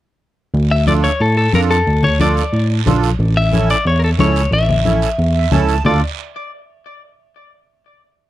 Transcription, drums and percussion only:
0, 0, Header, 1, 2, 480
1, 0, Start_track
1, 0, Key_signature, -1, "minor"
1, 0, Tempo, 332226
1, 786, Time_signature, 4, 2, 24, 8
1, 11982, End_track
2, 0, Start_track
2, 0, Title_t, "Drums"
2, 779, Note_on_c, 9, 63, 30
2, 786, Note_on_c, 9, 74, 67
2, 924, Note_off_c, 9, 63, 0
2, 931, Note_off_c, 9, 74, 0
2, 1254, Note_on_c, 9, 63, 76
2, 1265, Note_on_c, 9, 73, 65
2, 1399, Note_off_c, 9, 63, 0
2, 1410, Note_off_c, 9, 73, 0
2, 1503, Note_on_c, 9, 73, 66
2, 1648, Note_off_c, 9, 73, 0
2, 1737, Note_on_c, 9, 63, 35
2, 1744, Note_on_c, 9, 74, 60
2, 1882, Note_off_c, 9, 63, 0
2, 1889, Note_off_c, 9, 74, 0
2, 2214, Note_on_c, 9, 63, 74
2, 2224, Note_on_c, 9, 73, 59
2, 2358, Note_off_c, 9, 63, 0
2, 2369, Note_off_c, 9, 73, 0
2, 2465, Note_on_c, 9, 73, 70
2, 2610, Note_off_c, 9, 73, 0
2, 2704, Note_on_c, 9, 63, 32
2, 2707, Note_on_c, 9, 74, 65
2, 2848, Note_off_c, 9, 63, 0
2, 2851, Note_off_c, 9, 74, 0
2, 2930, Note_on_c, 9, 64, 69
2, 3075, Note_off_c, 9, 64, 0
2, 3176, Note_on_c, 9, 63, 70
2, 3187, Note_on_c, 9, 73, 72
2, 3321, Note_off_c, 9, 63, 0
2, 3332, Note_off_c, 9, 73, 0
2, 3426, Note_on_c, 9, 73, 75
2, 3571, Note_off_c, 9, 73, 0
2, 3660, Note_on_c, 9, 63, 34
2, 3665, Note_on_c, 9, 74, 66
2, 3804, Note_off_c, 9, 63, 0
2, 3810, Note_off_c, 9, 74, 0
2, 4145, Note_on_c, 9, 63, 80
2, 4145, Note_on_c, 9, 64, 78
2, 4148, Note_on_c, 9, 73, 66
2, 4289, Note_off_c, 9, 63, 0
2, 4289, Note_off_c, 9, 64, 0
2, 4292, Note_off_c, 9, 73, 0
2, 4383, Note_on_c, 9, 73, 71
2, 4527, Note_off_c, 9, 73, 0
2, 4615, Note_on_c, 9, 63, 32
2, 4625, Note_on_c, 9, 74, 67
2, 4760, Note_off_c, 9, 63, 0
2, 4769, Note_off_c, 9, 74, 0
2, 5093, Note_on_c, 9, 63, 71
2, 5105, Note_on_c, 9, 73, 71
2, 5238, Note_off_c, 9, 63, 0
2, 5250, Note_off_c, 9, 73, 0
2, 5344, Note_on_c, 9, 73, 78
2, 5489, Note_off_c, 9, 73, 0
2, 5584, Note_on_c, 9, 63, 33
2, 5586, Note_on_c, 9, 74, 66
2, 5729, Note_off_c, 9, 63, 0
2, 5730, Note_off_c, 9, 74, 0
2, 6054, Note_on_c, 9, 63, 89
2, 6068, Note_on_c, 9, 73, 64
2, 6199, Note_off_c, 9, 63, 0
2, 6213, Note_off_c, 9, 73, 0
2, 6302, Note_on_c, 9, 73, 71
2, 6446, Note_off_c, 9, 73, 0
2, 6534, Note_on_c, 9, 63, 32
2, 6538, Note_on_c, 9, 74, 64
2, 6679, Note_off_c, 9, 63, 0
2, 6682, Note_off_c, 9, 74, 0
2, 6780, Note_on_c, 9, 64, 63
2, 6924, Note_off_c, 9, 64, 0
2, 7011, Note_on_c, 9, 63, 64
2, 7016, Note_on_c, 9, 73, 69
2, 7155, Note_off_c, 9, 63, 0
2, 7161, Note_off_c, 9, 73, 0
2, 7257, Note_on_c, 9, 73, 71
2, 7401, Note_off_c, 9, 73, 0
2, 7496, Note_on_c, 9, 74, 70
2, 7498, Note_on_c, 9, 63, 35
2, 7641, Note_off_c, 9, 74, 0
2, 7642, Note_off_c, 9, 63, 0
2, 7971, Note_on_c, 9, 63, 80
2, 7971, Note_on_c, 9, 64, 81
2, 7977, Note_on_c, 9, 73, 60
2, 8115, Note_off_c, 9, 63, 0
2, 8115, Note_off_c, 9, 64, 0
2, 8122, Note_off_c, 9, 73, 0
2, 8215, Note_on_c, 9, 73, 65
2, 8359, Note_off_c, 9, 73, 0
2, 8451, Note_on_c, 9, 64, 87
2, 8461, Note_on_c, 9, 74, 94
2, 8596, Note_off_c, 9, 64, 0
2, 8606, Note_off_c, 9, 74, 0
2, 11982, End_track
0, 0, End_of_file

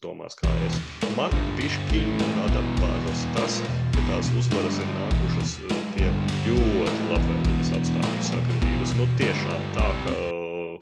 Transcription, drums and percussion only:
0, 0, Header, 1, 2, 480
1, 0, Start_track
1, 0, Key_signature, 1, "minor"
1, 0, Tempo, 584795
1, 360, Time_signature, 4, 2, 24, 8
1, 8464, End_track
2, 0, Start_track
2, 0, Title_t, "Drums"
2, 360, Note_on_c, 9, 36, 102
2, 360, Note_on_c, 9, 51, 91
2, 442, Note_off_c, 9, 36, 0
2, 442, Note_off_c, 9, 51, 0
2, 597, Note_on_c, 9, 51, 76
2, 679, Note_off_c, 9, 51, 0
2, 831, Note_on_c, 9, 51, 95
2, 842, Note_on_c, 9, 38, 99
2, 913, Note_off_c, 9, 51, 0
2, 924, Note_off_c, 9, 38, 0
2, 1079, Note_on_c, 9, 36, 101
2, 1080, Note_on_c, 9, 51, 66
2, 1161, Note_off_c, 9, 36, 0
2, 1162, Note_off_c, 9, 51, 0
2, 1317, Note_on_c, 9, 51, 100
2, 1399, Note_off_c, 9, 51, 0
2, 1555, Note_on_c, 9, 51, 63
2, 1557, Note_on_c, 9, 36, 90
2, 1637, Note_off_c, 9, 51, 0
2, 1639, Note_off_c, 9, 36, 0
2, 1797, Note_on_c, 9, 51, 91
2, 1807, Note_on_c, 9, 38, 98
2, 1879, Note_off_c, 9, 51, 0
2, 1890, Note_off_c, 9, 38, 0
2, 2035, Note_on_c, 9, 36, 97
2, 2036, Note_on_c, 9, 51, 58
2, 2117, Note_off_c, 9, 36, 0
2, 2118, Note_off_c, 9, 51, 0
2, 2271, Note_on_c, 9, 51, 88
2, 2277, Note_on_c, 9, 36, 99
2, 2353, Note_off_c, 9, 51, 0
2, 2359, Note_off_c, 9, 36, 0
2, 2521, Note_on_c, 9, 51, 66
2, 2603, Note_off_c, 9, 51, 0
2, 2759, Note_on_c, 9, 51, 89
2, 2770, Note_on_c, 9, 38, 103
2, 2841, Note_off_c, 9, 51, 0
2, 2852, Note_off_c, 9, 38, 0
2, 2992, Note_on_c, 9, 51, 55
2, 3074, Note_off_c, 9, 51, 0
2, 3226, Note_on_c, 9, 51, 98
2, 3231, Note_on_c, 9, 36, 106
2, 3308, Note_off_c, 9, 51, 0
2, 3313, Note_off_c, 9, 36, 0
2, 3471, Note_on_c, 9, 51, 61
2, 3553, Note_off_c, 9, 51, 0
2, 3700, Note_on_c, 9, 51, 84
2, 3711, Note_on_c, 9, 38, 94
2, 3782, Note_off_c, 9, 51, 0
2, 3793, Note_off_c, 9, 38, 0
2, 3947, Note_on_c, 9, 51, 48
2, 4029, Note_off_c, 9, 51, 0
2, 4191, Note_on_c, 9, 51, 90
2, 4193, Note_on_c, 9, 36, 110
2, 4273, Note_off_c, 9, 51, 0
2, 4275, Note_off_c, 9, 36, 0
2, 4434, Note_on_c, 9, 51, 61
2, 4516, Note_off_c, 9, 51, 0
2, 4672, Note_on_c, 9, 51, 89
2, 4683, Note_on_c, 9, 38, 98
2, 4754, Note_off_c, 9, 51, 0
2, 4765, Note_off_c, 9, 38, 0
2, 4909, Note_on_c, 9, 51, 64
2, 4913, Note_on_c, 9, 36, 102
2, 4991, Note_off_c, 9, 51, 0
2, 4996, Note_off_c, 9, 36, 0
2, 5157, Note_on_c, 9, 51, 104
2, 5239, Note_off_c, 9, 51, 0
2, 5394, Note_on_c, 9, 36, 97
2, 5398, Note_on_c, 9, 51, 69
2, 5476, Note_off_c, 9, 36, 0
2, 5480, Note_off_c, 9, 51, 0
2, 5631, Note_on_c, 9, 51, 88
2, 5642, Note_on_c, 9, 38, 107
2, 5713, Note_off_c, 9, 51, 0
2, 5724, Note_off_c, 9, 38, 0
2, 5874, Note_on_c, 9, 36, 88
2, 5877, Note_on_c, 9, 51, 58
2, 5956, Note_off_c, 9, 36, 0
2, 5959, Note_off_c, 9, 51, 0
2, 6112, Note_on_c, 9, 36, 110
2, 6113, Note_on_c, 9, 51, 93
2, 6194, Note_off_c, 9, 36, 0
2, 6195, Note_off_c, 9, 51, 0
2, 6350, Note_on_c, 9, 51, 72
2, 6432, Note_off_c, 9, 51, 0
2, 6585, Note_on_c, 9, 51, 101
2, 6596, Note_on_c, 9, 38, 121
2, 6667, Note_off_c, 9, 51, 0
2, 6678, Note_off_c, 9, 38, 0
2, 6829, Note_on_c, 9, 51, 64
2, 6911, Note_off_c, 9, 51, 0
2, 6964, Note_on_c, 9, 38, 30
2, 7046, Note_off_c, 9, 38, 0
2, 7073, Note_on_c, 9, 36, 114
2, 7076, Note_on_c, 9, 51, 88
2, 7155, Note_off_c, 9, 36, 0
2, 7158, Note_off_c, 9, 51, 0
2, 7316, Note_on_c, 9, 51, 67
2, 7399, Note_off_c, 9, 51, 0
2, 7559, Note_on_c, 9, 51, 85
2, 7569, Note_on_c, 9, 38, 97
2, 7641, Note_off_c, 9, 51, 0
2, 7651, Note_off_c, 9, 38, 0
2, 7799, Note_on_c, 9, 51, 54
2, 7881, Note_off_c, 9, 51, 0
2, 8032, Note_on_c, 9, 51, 85
2, 8034, Note_on_c, 9, 36, 106
2, 8114, Note_off_c, 9, 51, 0
2, 8116, Note_off_c, 9, 36, 0
2, 8269, Note_on_c, 9, 51, 68
2, 8351, Note_off_c, 9, 51, 0
2, 8464, End_track
0, 0, End_of_file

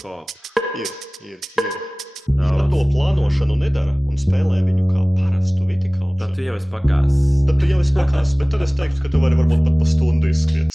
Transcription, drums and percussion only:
0, 0, Header, 1, 2, 480
1, 0, Start_track
1, 0, Tempo, 571429
1, 1913, Time_signature, 4, 2, 24, 8
1, 8988, End_track
2, 0, Start_track
2, 0, Title_t, "Drums"
2, 237, Note_on_c, 9, 82, 73
2, 321, Note_off_c, 9, 82, 0
2, 373, Note_on_c, 9, 82, 40
2, 457, Note_off_c, 9, 82, 0
2, 476, Note_on_c, 9, 37, 79
2, 477, Note_on_c, 9, 82, 34
2, 560, Note_off_c, 9, 37, 0
2, 561, Note_off_c, 9, 82, 0
2, 716, Note_on_c, 9, 82, 78
2, 800, Note_off_c, 9, 82, 0
2, 852, Note_on_c, 9, 82, 43
2, 936, Note_off_c, 9, 82, 0
2, 956, Note_on_c, 9, 82, 31
2, 1040, Note_off_c, 9, 82, 0
2, 1198, Note_on_c, 9, 82, 71
2, 1282, Note_off_c, 9, 82, 0
2, 1328, Note_on_c, 9, 37, 78
2, 1330, Note_on_c, 9, 82, 44
2, 1412, Note_off_c, 9, 37, 0
2, 1414, Note_off_c, 9, 82, 0
2, 1435, Note_on_c, 9, 82, 31
2, 1519, Note_off_c, 9, 82, 0
2, 1676, Note_on_c, 9, 82, 67
2, 1760, Note_off_c, 9, 82, 0
2, 1813, Note_on_c, 9, 82, 42
2, 1897, Note_off_c, 9, 82, 0
2, 8988, End_track
0, 0, End_of_file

